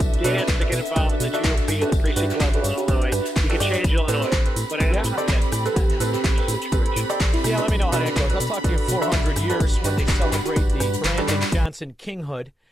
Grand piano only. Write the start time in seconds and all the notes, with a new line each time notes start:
Already playing: D4 F#4 A4 B4
0.24 D4 F#4 A4 B4
0.62 D4 F#4 A4 B4
0.96 D4 F#4 A4 B4
1.34 D4 F#4 A4 E5
1.82 D4 F#4 G4 B4
2.16 D4 F#4 G4 B4
2.54 D4 F#4 G4 B4
2.88 D4 F#4 G4 B4
3.49 D4 F#4 G4 A4
3.60 D4 F#4 G4 D5
4.08 C4 G4 A4 B4
4.46 C4 G4 A4 B4
4.80 C4 G4 A4 B4
5.18 C4 G4 A4 D5
5.66 C4 G4 A4 B4
6.00 C4 G4 A4 B4
6.38 C4 G4 A4 B4
6.72 C4 G4 A4 B4
7.10 C4 G4 A4 D5
7.58 D4 F#4 A4 B4
7.92 D4 F#4 A4 B4
8.30 D4 F#4 A4 B4
8.64 D4 F#4 A4 B4
9.02 D4 F#4 A4 E5
9.50 D4 F#4 G4 B4
9.84 D4 F#4 G4 B4
10.22 D4 F#4 G4 B4
10.56 D4 F#4 G4 B4
11.18 D4 F#4 G4 A4
11.28 D4 F#4 G4 D5